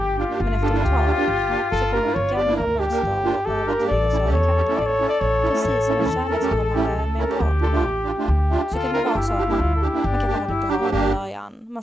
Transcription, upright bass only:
Already playing: G1
0.40 G1
0.84 D2
1.28 G1
1.72 G1
2.16 G1
2.60 D2
3.03 G1
3.47 G1
3.91 A1
4.35 E2
4.78 A1
5.21 A1
5.65 A1
6.08 E2
6.51 A1
6.96 C#2
7.40 D2
7.84 A1
8.28 D2
8.72 D2
9.15 G1
9.59 D2
10.04 G1
10.48 G1
10.92 G1

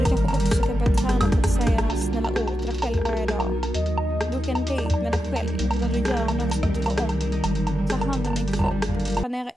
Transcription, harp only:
Already playing: D#3 D#4 G4
0.05 G3
0.17 G3
0.28 D3
0.40 G3
0.51 D4
0.74 G3
0.86 D4
1.09 G4
1.21 G3
1.32 G4
1.44 D4
1.55 G3
1.67 G3
1.78 D4
5.59 G3
5.71 G3
5.82 D#3
5.94 G3
6.05 D#4
6.28 G3
6.40 D4
6.63 G4
6.75 D#3
6.98 G3
7.09 G4
7.21 D#3
7.32 D#4
7.44 G3
7.55 G3
7.67 D3
7.78 G3
7.90 D4
8.13 G3
8.25 D4
8.48 G4
8.59 G3
8.71 G3
8.82 A#3
8.94 D3
9.05 G3
9.17 G2

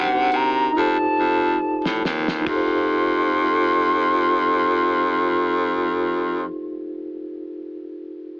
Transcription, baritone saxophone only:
Already playing: C3
0.33 C3
0.76 F2
1.00 F2
1.19 F2
1.85 A2
2.05 D#2
2.47 F2

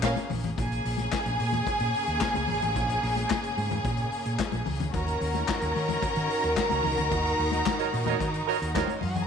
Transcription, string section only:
Already playing: C#3 A#3 G#4
0.57 C#3 A#3 G#4
4.95 D#3 C#4 F#4
7.12 D#4

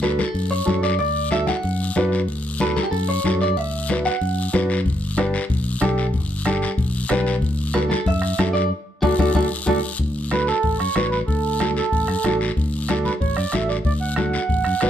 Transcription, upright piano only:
0.02 D4 F#4 A4
0.66 D4 F#4 A4
1.31 D4 F#4 A4
1.96 D4 F#4 B4
2.60 D4 F#4 A4
3.25 D4 F#4 A4
3.89 D4 F#4 B4
4.53 D4 F#4 B4
5.17 D4 G4 B4
5.81 D4 G4 A4
6.45 D4 G4 A4
7.10 D4 G4 B4
7.74 D4 F#4 A4
8.38 D4 F#4 A4
9.03 D4 F#4 A4
9.19 D4 F#4 A4
9.36 D4 F#4 A4
9.68 D4 F#4 A4
10.31 D4 F#4 A4
10.96 D4 F#4 B4
11.60 D4 F#4 A4
12.25 D4 F#4 A4
12.89 D4 F#4 A4
13.53 D4 F#4 A4
14.17 D4 F#4 A4
14.82 D4 F#4 B4

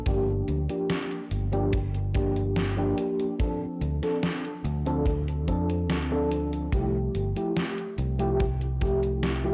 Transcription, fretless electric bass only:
0.06 G1
0.48 D2
1.31 G1
3.81 D2
4.64 D2
5.48 F2
5.89 D2
6.72 C2
7.15 G1
7.98 C2

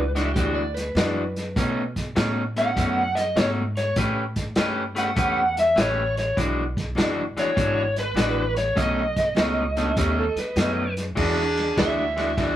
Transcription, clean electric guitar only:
0.15 E3 G#3 D4 F#4
0.36 E3 G#3 D4 F#4
0.97 E3 G#3 D4 F#4
1.56 B2 A3 C#4 D#4
2.16 B2 A3 C#4 D#4
2.56 B2 A3 C#4 D#4
2.76 B2 A3 C#4 D#4
3.36 B2 A3 C#4 D#4
3.97 A3 C#4 G4 B4
4.56 A3 C#4 G4 B4
4.95 A3 C#4 G4 B4
5.16 A3 C#4 G4 B4
5.76 A3 C#4 G4 B4
6.37 E3 G#3 D4 F#4
6.96 E3 G#3 D4 F#4
7.37 E3 G#3 D4 F#4
7.56 E3 G#3 D4 F#4
8.16 E3 G#3 D4 F#4
8.76 B2 A3 C#4 D#4
9.36 B2 A3 C#4 D#4
9.77 B2 A3 C#4 D#4
9.97 B2 A3 C#4 D#4
10.58 B2 A3 C#4 D#4
11.15 E3 G#3 D4 F#4
11.76 E3 G#3 D4 F#4
12.16 E3 G#3 D4 F#4
12.37 E3 G#3 D4 F#4

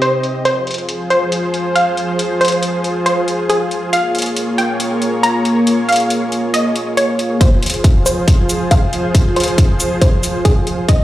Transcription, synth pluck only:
0.02 C5
0.45 C5
1.10 C5
1.76 F5
2.41 C5
3.06 C5
3.50 G#4
3.93 F5
4.58 G5
5.23 A#5
5.89 F5
6.54 D#5
6.97 C#5
7.41 C5
8.06 C5
8.71 F5
9.36 C5
10.02 C5
10.45 G#4
10.88 D#5

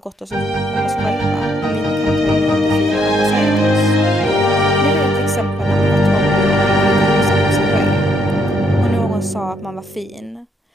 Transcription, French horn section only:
0.31 G4
0.76 C4
0.97 D4
1.63 D#4
2.91 G#4
3.34 D4
3.56 D#4
4.02 F4
4.24 G4
5.61 G4

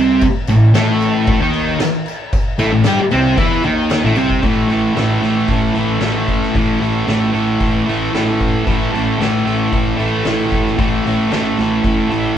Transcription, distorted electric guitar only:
Already playing: C3 C4
0.49 A2
0.74 A2 A3
1.41 D#3 D#4
1.80 muted distorted electric guitar stroke
2.59 A2 A3
2.72 A2
2.86 G3 G4
3.00 muted distorted electric guitar stroke
3.11 C3 C4
3.37 E3 E4
3.64 D#3 D#4
4.04 A2 A3
4.17 C3 C4
4.43 A2 E3 A3
4.70 E3 A3
4.95 A2 E3 A3
5.22 E3 A3
5.75 E3 A3
6.01 A2 E3 A3
6.55 A2 E3 A3
6.80 E3 A3
7.07 A2 E3 A3
7.33 E3 A3
7.86 E3 A3
8.12 A2 E3 A3
8.65 A2 E3 A3
8.92 E3 A3
9.18 A2 E3 A3
9.45 E3 A3
9.97 E3 A3
10.24 A2 E3 A3
10.77 A2 E3 A3
11.05 E3 A3
11.31 A2 E3 A3
11.58 E3 A3
12.10 E3 A3

